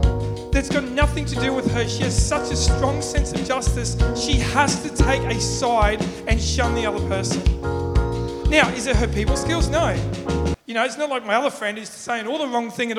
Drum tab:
HH |xxxx-xxxxxxx-xxx|xxxx-xxxxxxx-xox|xxxx-xxxxxxx-xox|xxxx-xoxxxxx----|
SD |-o--o-------o---|-o--o-------o---|-o--o-------o---|-o--o-------oooo|
BD |o--o--o------o--|o--o--o-o-o---o-|---o--o------o--|o--o--o-o-o-----|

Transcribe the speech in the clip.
that's got nothing to do with her. She has such a strong sense of justice, she has to take a side and shun the other person. Now, is it her people skills? No. You know, it's not like my other friend who's saying all the wrong thing at